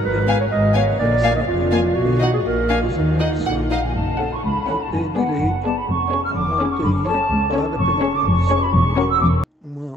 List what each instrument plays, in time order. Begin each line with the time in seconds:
0.03 double bass section G#1, cello section G#2, clarinet B4
0.27 viola section B3, violin section F5 G#5
0.41 clarinet C#5
0.51 double bass section G#1, cello section G#2, clarinet D#5
0.75 viola section B3, clarinet C#5, violin section F5 G#5
0.99 double bass section A#1, cello section A#2, clarinet D5
1.23 viola section A#3, violin section F5 G#5
1.36 clarinet D#5
1.47 double bass section F1, cello section F2, clarinet F4
1.71 viola section A#3, violin section F5 G#5
1.95 double bass section B1, cello section B2, clarinet F#4
2.20 viola section D#4, violin section D#5 F#5
2.34 clarinet G#4
2.45 double bass section A#1, cello section A#2, clarinet A#4
2.69 viola section D4, violin section F5 G#5
2.83 clarinet F4
2.94 double bass section D#2, cello section D#3, clarinet D#4
3.19 viola section D#4, violin section D#5 F#5
3.45 double bass section A#1, cello section A#2, violin section F#5
3.70 viola section D#4, violin section D#5 F5, flute section F#5
3.84 flute section G#5
3.95 double bass section F#1, cello section F#2, flute section A5
4.19 viola section C#4, violin section A4 F#5
4.33 flute section C#6
4.43 double bass section C#2, cello section C#2, flute section B5
4.68 viola section C#4, violin section A4 F#5
4.81 flute section A5
4.92 double bass section F#1, cello section F#2, flute section G#5
5.15 viola section B3, violin section G#4 D5, flute section F#5
5.40 double bass section F#1, cello section F#2
5.63 viola section B3, violin section G#4 D5, flute section A5
5.78 flute section B5
5.87 double bass section F1, cello section F2, flute section C#6
6.11 viola section C#4, violin section G#4 C#5
6.25 flute section F6
6.35 double bass section F1, cello section F2, flute section D6
6.59 viola section C#4, violin section G#4 C#5
6.73 flute section C#6
6.83 double bass section F#1, cello section F#2, flute section B5
7.07 viola section C#4, violin section A4 C#5, flute section A5
7.31 double bass section C#2, cello section C#2
7.53 viola section C#4, violin section A4 C#5
7.78 double bass section F1, cello section F2, flute section C#6
8.02 viola section C#4, violin section G#4 C#5
8.15 flute section D6
8.26 double bass section F1, cello section F2, flute section C#6
8.50 viola section C#4, violin section G#4 C#5
8.63 flute section B5
8.74 double bass section E1, cello section E2, flute section C#6
8.97 viola section C#4, violin section F#4 A#4
9.10 flute section E6
9.21 double bass section E1, cello section E2, flute section D6